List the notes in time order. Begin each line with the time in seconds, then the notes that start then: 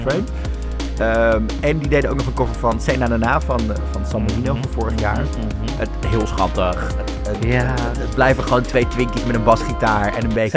Already playing: D#3 F3 G#3 C4 D#4 F4
0.09 D#3 F3 G#3 D#4, snare, closed hi-hat
0.18 D#3 F3 G#3 D#4, kick
0.27 C2, closed hi-hat
0.42 A#1 C#3 G#3 A#3, kick, closed hi-hat
0.47 C4
0.54 closed hi-hat
0.62 closed hi-hat
0.71 closed hi-hat
0.80 snare, closed hi-hat
0.96 C#3 G#3 A#3 D#4, closed hi-hat
1.15 A#1, closed hi-hat
1.29 C#3 G#3 A#3, kick, closed hi-hat
1.35 C#4
1.49 snare, closed hi-hat
1.59 kick
1.67 closed hi-hat
1.81 A#1 C#3 G#3 A#3, kick, closed hi-hat
1.87 C4
1.94 closed hi-hat
2.02 closed hi-hat
2.11 closed hi-hat
2.19 snare, closed hi-hat
2.35 C#3 G#3 A#3 D#4, closed hi-hat
2.46 snare
2.54 G#1, closed hi-hat
2.70 C#3 G#3 A#3 C#4, kick, closed hi-hat
2.89 C#2, snare, closed hi-hat
3.07 closed hi-hat
3.21 C#2 C#3 F3 G#3, kick, closed hi-hat
3.26 C4
3.33 closed hi-hat
3.41 closed hi-hat
3.51 closed hi-hat
3.59 snare, closed hi-hat
3.75 C#3 F3 G#3 D#4, closed hi-hat
3.94 C#2, closed hi-hat
4.08 C#3 F3 G#3, kick, closed hi-hat
4.14 C#4
4.29 snare, closed hi-hat
4.38 kick
4.46 closed hi-hat
4.61 C#2 C#3 F3 G#3, kick, closed hi-hat
4.66 C4
4.73 closed hi-hat
4.81 closed hi-hat
4.90 closed hi-hat
4.98 snare, closed hi-hat
5.14 C#3 F3 G#3 D#4, closed hi-hat
5.25 snare
5.33 G#1, closed hi-hat
5.42 closed hi-hat
5.51 G#1, kick, closed hi-hat
5.67 C#3 F3 G#3 C#4, snare, closed hi-hat
5.76 C#3 F3 G#3 C#4, kick
5.85 closed hi-hat
6.00 A#1 C#3 G#3 A#3 F4 G#4 C5, kick, closed hi-hat
6.06 C4
6.12 snare, closed hi-hat
6.20 closed hi-hat, high bongo, shaker
6.30 closed hi-hat
6.38 D#4, snare, closed hi-hat
6.47 snare
6.54 C#3 G#3 A#3 D#4, closed hi-hat, high bongo, shaker
6.73 A#1 C4, closed hi-hat
6.82 high bongo
6.87 C#3 G#3 A#3, kick, closed hi-hat, shaker
6.93 C4
7.07 snare, closed hi-hat, high bongo
7.17 kick
7.25 closed hi-hat, shaker
7.34 snare, high bongo, shaker
7.40 A#1 C#3 G#3 A#3 C4, kick, closed hi-hat
7.45 C4
7.52 snare, closed hi-hat
7.60 closed hi-hat, high bongo, shaker
7.69 closed hi-hat
7.77 snare, closed hi-hat
7.94 C#3 G#3 A#3 D#4, closed hi-hat, high bongo, shaker
8.04 snare
8.12 G#1, closed hi-hat
8.21 high bongo
8.27 C#3 G#3 A#3, kick, closed hi-hat, shaker
8.33 C#4
8.39 snare
8.47 F1, snare, closed hi-hat, high bongo
8.65 snare, closed hi-hat, shaker
8.74 high bongo, shaker
8.79 F1 D#3 F3 G#3 D#4 F4, kick, closed hi-hat
8.85 C4
8.91 snare, closed hi-hat
8.99 closed hi-hat, high bongo, shaker
9.09 closed hi-hat
9.17 D#4, snare, closed hi-hat
9.26 snare
9.33 D#3 F3 G#3 F4, closed hi-hat, high bongo, shaker
9.52 F1 F4, closed hi-hat
9.60 high bongo
9.66 D#3 F3 G#3, kick, closed hi-hat, shaker
9.72 D#4
9.87 snare, closed hi-hat, high bongo
9.96 kick
10.04 F4, closed hi-hat, shaker
10.13 snare, high bongo, shaker
10.19 F1 D#3 F3 G#3 D#4, kick, closed hi-hat
10.24 C4
10.31 snare, closed hi-hat